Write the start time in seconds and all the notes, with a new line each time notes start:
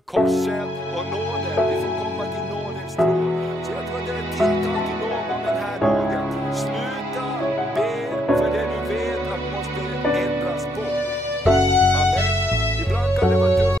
0.16 F#2 C#3 A3 E4 F#4 A4 E5 G#5
1.57 F#4 A4 E5
2.98 E2 B2 E3 G#3 F#4 G#4 B4 E5
4.40 G#3 F#4 E5
4.75 A5
5.11 G#5
5.29 F#5
5.46 E5
5.81 C#2 G#2 C#3 G#3 E4 G#4 C#5
7.40 E4 C#5
7.58 F#5
7.76 G#4 E5
8.11 E4 C#5
8.28 D2 D3 B3 D4 F#4 B4 C#5
10.04 D4 B4 D5
10.77 D5
11.46 F#1 C#3 F#4 A4 E5 F#5
11.81 F#1
12.16 F#1 E5
12.52 A1
12.87 F#1 C#5
13.22 F#2 F#4 A4 F#5
13.57 F#1